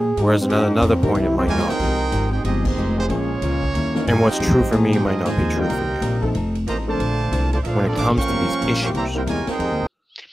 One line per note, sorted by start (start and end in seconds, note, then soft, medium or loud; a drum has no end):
0.00 0.16 A#2 loud
0.00 0.24 G#4 loud
0.17 0.49 G#2 loud
0.17 0.39 F3 medium
0.17 0.39 G#3 medium
0.17 0.39 D#4 medium
0.17 0.40 G4 medium
0.17 hi-hat pedal medium
0.17 ride medium
0.23 0.40 D#4 loud
0.41 0.56 C4 loud
0.49 0.71 G2 soft
0.49 0.81 G2 medium
0.49 0.72 F3 medium
0.49 0.99 F3 loud
0.49 0.99 A#3 medium
0.49 0.72 A#3 medium
0.49 0.99 C#4 medium
0.49 0.73 C#4 medium
0.49 0.99 G4 loud
0.49 ride medium
0.54 0.65 C#4 medium
0.64 0.77 D#4 loud
0.75 0.89 C#4 loud
0.81 1.13 F2 loud
0.81 1.04 G2 medium
0.81 1.04 F3 medium
0.81 1.05 A#3 medium
0.81 1.05 C#4 medium
0.81 hi-hat pedal medium
0.81 ride loud
0.87 1.07 C4 loud
1.02 1.45 E3 medium
1.02 1.11 E3 loud
1.02 1.45 G3 medium
1.02 1.45 A#3 medium
1.02 1.11 A#3 loud
1.02 1.45 C4 medium
1.02 1.11 C4 loud
1.02 1.20 D#4 loud
1.02 1.45 G4 medium
1.02 1.11 A#4 loud
1.02 ride medium
1.14 1.46 C2 medium
1.14 1.36 C3 medium
1.14 1.37 G3 medium
1.14 1.37 A#3 soft
1.14 1.38 E4 medium
1.14 ride medium
1.19 1.37 E4 loud
1.38 1.45 C4 loud
1.46 1.66 E2 medium
1.46 1.68 C3 medium
1.46 1.60 E3 medium
1.46 1.69 G3 medium
1.46 1.66 G#3 loud
1.46 1.60 A#3 medium
1.46 1.69 A#3 medium
1.46 1.61 C4 medium
1.46 1.70 E4 medium
1.46 1.67 F4 loud
1.46 1.61 G4 loud
1.46 1.67 A#4 loud
1.46 1.67 C#5 loud
1.46 1.67 G#5 loud
1.46 hi-hat pedal medium
1.58 snare medium
1.67 2.30 C4 loud
1.67 2.30 D#4 loud
1.67 2.32 D#4 loud
1.67 2.32 G#4 loud
1.67 2.33 A#4 loud
1.67 2.32 C5 loud
1.67 2.32 G5 loud
1.67 muted upright bass stroke soft
1.67 snare loud
1.79 2.11 C2 medium
1.79 2.01 F3 medium
1.79 1.98 F3 medium
1.79 1.98 G#3 medium
1.79 2.02 G#3 medium
1.79 1.98 C4 medium
1.79 1.98 D#4 medium
1.79 2.02 D#4 medium
1.79 1.98 G4 medium
1.79 2.02 G4 medium
1.79 kick medium
1.79 crash medium
2.11 2.43 G#1 medium
2.11 2.33 F3 medium
2.11 2.34 G#3 medium
2.11 2.34 D#4 medium
2.11 2.34 G4 medium
2.11 hi-hat pedal medium
2.11 ride medium
2.31 2.43 C4 medium
2.31 2.43 D#4 medium
2.31 2.44 D#4 medium
2.31 2.43 G4 medium
2.31 2.44 G#4 medium
2.31 2.44 C5 medium
2.31 2.44 G5 loud
2.44 2.76 G1 loud
2.44 2.63 F3 medium
2.44 2.66 F3 soft
2.44 2.63 G#3 medium
2.44 2.67 G#3 medium
2.44 2.63 C4 medium
2.44 2.64 C4 medium
2.44 2.63 D#4 medium
2.44 2.67 D#4 soft
2.44 2.64 G4 medium
2.44 2.68 G4 medium
2.44 2.64 G#4 medium
2.44 2.64 D#5 medium
2.44 ride medium
2.65 2.96 D#3 medium
2.65 2.96 G#3 medium
2.65 2.98 G#3 medium
2.65 2.96 C4 medium
2.65 2.98 D#4 medium
2.65 2.98 G4 medium
2.65 2.98 C5 medium
2.65 kick loud
2.65 crash loud
2.76 3.08 F1 loud
2.76 2.99 F3 medium
2.76 2.99 G#3 medium
2.76 2.99 D#4 medium
2.76 2.99 G4 medium
2.76 hi-hat pedal medium
2.97 3.03 D#3 medium
2.97 3.40 F3 loud
2.97 3.02 G#3 medium
2.97 3.04 G#3 medium
2.97 3.40 A#3 medium
2.97 3.02 C4 medium
2.97 3.40 C#4 medium
2.97 3.04 D#4 medium
2.97 3.04 G4 medium
2.97 3.40 G#4 loud
2.97 3.04 C5 loud
3.09 3.41 A#1 medium
3.09 3.31 A#2 medium
3.09 3.70 F3 medium
3.09 3.28 F3 medium
3.09 3.28 G#3 medium
3.09 3.70 G#3 medium
3.09 3.32 G#3 medium
3.09 3.28 A#3 medium
3.09 4.03 A#3 medium
3.09 4.03 C#4 medium
3.09 3.28 C#4 medium
3.09 3.32 C#4 medium
3.09 3.71 F4 medium
3.09 3.33 F4 medium
3.09 3.28 G#4 medium
3.09 3.71 G#4 medium
3.09 4.03 C#5 loud
3.09 ride medium
3.41 3.73 C#2 medium
3.41 3.64 A#2 medium
3.41 3.64 G#3 medium
3.41 3.64 C#4 medium
3.41 3.65 F4 medium
3.41 hi-hat pedal medium
3.41 ride medium
3.63 kick medium
3.74 4.06 D#2 loud
3.74 3.96 D#3 soft
3.74 3.97 G3 medium
3.74 3.97 C#4 medium
3.74 ride medium
3.78 3.98 E4 medium
3.95 4.06 E3 medium
3.95 4.06 A#3 medium
3.95 4.06 C#4 medium
3.95 4.06 D#4 medium
3.95 4.06 A#4 medium
3.95 snare medium
4.06 4.26 G2 loud
4.06 4.28 D#3 medium
4.06 4.29 G3 medium
4.06 4.27 G#3 medium
4.06 4.29 C#4 medium
4.06 4.28 E4 medium
4.06 4.30 E4 medium
4.06 4.28 A#4 medium
4.06 4.28 C#5 medium
4.06 4.28 G#5 loud
4.06 hi-hat pedal medium
4.06 ride medium
4.27 4.70 F3 loud
4.27 4.70 G#3 loud
4.27 4.70 C4 medium
4.27 4.73 C4 medium
4.27 4.69 D#4 medium
4.27 4.72 D#4 loud
4.27 4.72 F4 medium
4.27 4.72 G4 medium
4.27 4.73 C5 loud
4.27 4.73 D#5 loud
4.27 4.73 G5 loud
4.27 muted upright bass stroke soft
4.27 snare soft
4.38 4.61 G#2 medium
4.38 4.71 G#2 medium
4.38 4.58 F3 medium
4.38 4.61 F3 medium
4.38 4.58 G#3 medium
4.38 4.58 C4 medium
4.38 4.62 C4 medium
4.38 4.58 D#4 medium
4.38 4.62 D#4 medium
4.38 4.58 G#4 medium
4.38 ride medium
4.60 kick medium
4.71 4.94 G#2 medium
4.71 5.03 A#2 loud
4.71 5.20 F3 loud
4.71 4.94 F3 medium
4.71 5.20 C4 medium
4.71 4.95 C4 medium
4.71 5.20 D#4 medium
4.71 4.95 D#4 medium
4.71 5.20 G#4 loud
4.71 hi-hat pedal medium
4.71 ride medium
4.91 5.03 F3 medium
4.91 5.03 G#3 medium
4.91 5.03 C4 medium
4.91 5.04 D#4 medium
4.91 5.04 G4 medium
4.91 5.04 G#4 medium
4.91 5.04 C5 medium
4.91 5.04 G5 loud
4.91 ride medium
5.03 5.26 G#2 medium
5.03 5.36 G#2 medium
5.03 5.26 F3 soft
5.03 5.23 F3 medium
5.03 5.25 C4 medium
5.03 5.27 C4 medium
5.03 5.25 D#4 medium
5.03 5.27 D#4 medium
5.03 5.24 F4 medium
5.03 5.25 G#4 medium
5.03 5.24 D#5 loud
5.25 5.57 D#3 medium
5.25 5.57 F3 medium
5.25 5.57 G#3 medium
5.25 5.58 F4 medium
5.25 5.58 C5 medium
5.25 5.58 D#5 medium
5.25 5.58 G#5 loud
5.25 snare loud
5.25 ride medium
5.36 5.68 D#2 loud
5.36 5.58 G#2 medium
5.36 5.59 F3 medium
5.36 5.59 C4 medium
5.36 5.59 D#4 medium
5.36 hi-hat pedal medium
5.56 5.68 G3 medium
5.56 5.68 A#3 medium
5.56 6.23 A#3 medium
5.56 5.68 C4 medium
5.56 5.68 D#4 medium
5.56 6.22 D#4 medium
5.56 6.24 D#4 medium
5.56 5.68 F4 medium
5.56 6.23 G4 medium
5.56 6.24 A#4 medium
5.60 6.24 C5 medium
5.60 6.24 G5 loud
5.68 6.01 C2 medium
5.68 5.91 C3 medium
5.68 5.83 G3 medium
5.68 5.91 G3 medium
5.68 5.92 A#3 medium
5.68 5.83 C4 medium
5.68 5.83 D#4 medium
5.68 5.92 D#4 medium
5.68 5.83 A#4 loud
5.68 ride medium
6.01 6.33 A#1 loud
6.01 6.23 C3 medium
6.01 6.24 G3 medium
6.01 6.24 A#3 medium
6.01 6.24 D#4 medium
6.01 hi-hat pedal medium
6.01 ride medium
6.22 6.33 F3 medium
6.22 6.31 F3 medium
6.22 6.34 A3 medium
6.22 6.34 C4 medium
6.22 6.31 C4 medium
6.22 6.30 D#4 medium
6.22 6.34 D#4 medium
6.22 6.30 A4 loud
6.22 6.34 A4 medium
6.22 kick medium
6.33 6.66 F1 medium
6.33 6.56 F3 medium
6.33 6.56 C4 medium
6.33 6.57 D#4 medium
6.33 6.57 A4 medium
6.33 ride medium
6.55 ride medium
6.67 6.98 A1 loud
6.67 6.89 F3 medium
6.67 6.76 A#3 medium
6.67 6.89 C4 medium
6.67 6.89 D#4 medium
6.67 6.77 G4 medium
6.67 6.90 A4 medium
6.67 6.76 C5 medium
6.67 6.76 D#5 medium
6.67 6.77 A#5 medium
6.67 hi-hat pedal medium
6.67 ride medium
6.87 7.49 D3 medium
6.87 6.98 F3 medium
6.87 7.49 F3 medium
6.87 7.48 A3 medium
6.87 6.98 A#3 medium
6.87 6.98 C4 medium
6.87 6.99 D4 medium
6.87 7.49 F4 medium
6.87 6.99 A4 medium
6.87 7.49 C5 medium
6.87 7.49 D5 loud
6.87 7.49 A5 loud
6.98 7.31 A#1 medium
6.98 7.20 A#3 medium
6.98 7.21 D4 medium
6.98 7.21 A4 medium
6.98 7.22 C5 medium
6.98 ride medium
7.31 7.63 C2 loud
7.31 7.53 A#3 medium
7.31 7.54 D4 medium
7.31 7.54 A4 medium
7.31 7.54 C5 medium
7.31 hi-hat pedal medium
7.31 ride medium
7.52 7.57 D3 medium
7.52 7.56 F3 medium
7.52 7.56 A3 medium
7.52 7.57 F4 medium
7.52 7.57 C5 medium
7.52 7.58 D5 medium
7.52 7.57 A5 loud
7.52 ride medium
7.63 7.96 A#1 medium
7.63 7.85 A3 medium
7.63 7.86 A#3 soft
7.63 7.85 D4 medium
7.63 7.87 D4 medium
7.63 7.86 D4 medium
7.63 7.85 F4 medium
7.63 7.85 A4 medium
7.63 7.86 C5 medium
7.63 7.65 E5 medium
7.63 7.86 F5 loud
7.63 ride medium
7.67 7.87 A4 soft
7.67 7.88 C5 medium
7.86 8.28 D3 loud
7.86 7.95 F3 medium
7.86 7.95 A3 medium
7.86 8.27 A#3 loud
7.86 8.28 C4 medium
7.86 7.98 C4 medium
7.86 7.95 D4 medium
7.86 7.98 F4 medium
7.86 8.28 A4 loud
7.86 7.98 A4 medium
7.86 7.98 D5 medium
7.96 8.16 A1 medium
7.96 8.06 F3 medium
7.96 8.06 A3 loud
7.96 8.19 A#3 medium
7.96 8.06 D4 loud
7.96 8.19 D4 medium
7.96 8.19 A4 medium
7.96 8.07 C5 loud
7.96 8.20 C5 medium
7.96 8.08 F5 loud
7.96 8.08 A5 medium
7.96 8.07 D6 loud
7.96 hi-hat pedal medium
7.96 ride medium
8.17 8.78 F3 loud
8.17 8.78 A#3 loud
8.17 8.78 C#4 loud
8.17 8.79 A#4 loud
8.17 8.79 F5 loud
8.17 8.79 G5 loud
8.17 8.79 C#6 loud
8.17 muted upright bass stroke soft
8.17 kick medium
8.17 crash medium
8.28 8.48 G1 medium
8.28 8.47 G3 medium
8.28 8.51 G3 medium
8.28 8.47 A#3 medium
8.28 8.48 C#4 medium
8.28 8.51 C#4 medium
8.28 8.47 F4 medium
8.28 8.52 F4 medium
8.28 8.48 A#4 medium
8.33 8.53 A#4 medium
8.50 muted upright bass stroke soft
8.61 8.93 A#1 medium
8.61 8.84 G3 medium
8.61 8.84 C#4 medium
8.61 8.84 F4 medium
8.61 8.84 A#4 medium
8.61 hi-hat pedal medium
8.61 ride medium
8.82 9.25 E3 medium
8.82 8.88 F3 medium
8.82 8.88 A#3 medium
8.82 9.25 A#3 medium
8.82 9.25 C4 medium
8.82 8.88 C#4 medium
8.82 9.25 G4 loud
8.82 8.89 A#4 medium
8.82 8.89 F5 medium
8.82 8.89 G5 medium
8.82 8.89 C#6 loud
8.82 snare soft
8.82 ride medium
8.94 9.26 C2 medium
8.94 9.16 C3 soft
8.94 9.04 E3 medium
8.94 9.04 G3 medium
8.94 9.05 A#3 medium
8.94 9.17 A#3 medium
8.94 9.17 E4 medium
8.94 9.05 G4 medium
8.94 9.18 G4 medium
8.94 9.05 C5 medium
8.94 9.05 E5 medium
8.94 9.05 A#5 medium
8.94 ride medium
9.14 9.25 G3 medium
9.14 9.26 A#3 medium
9.14 9.20 A#3 medium
9.14 9.26 C4 medium
9.14 9.21 E4 medium
9.14 9.26 E4 medium
9.14 9.22 E4 medium
9.14 9.21 G4 medium
9.14 9.26 A#4 medium
9.14 9.22 A#4 medium
9.14 9.22 C5 medium
9.14 9.22 G5 medium
9.27 9.46 E2 loud
9.27 9.48 C3 medium
9.27 9.46 G#3 medium
9.27 9.49 A#3 medium
9.27 9.49 E4 medium
9.27 9.47 F4 medium
9.27 9.50 G4 medium
9.27 9.47 A#4 medium
9.27 9.47 C#5 medium
9.27 9.47 G#5 loud
9.27 hi-hat pedal medium
9.27 ride medium
9.46 9.87 C4 loud
9.46 9.87 D#4 loud
9.46 9.87 G#4 medium
9.46 9.87 A#4 medium
9.46 9.87 C5 loud
9.46 9.87 G5 loud
9.46 muted upright bass stroke soft
9.46 snare medium
9.46 ride medium
9.59 9.71 F2 medium
9.59 9.81 F3 medium
9.59 9.87 F3 medium
9.59 9.87 G#3 medium
9.59 9.81 G#3 medium
9.59 9.87 D#4 medium
9.59 9.82 D#4 medium
9.59 9.82 G4 medium
9.59 9.87 G#4 loud
9.59 ride medium
9.71 9.80 D#2 medium
9.81 9.87 C2 medium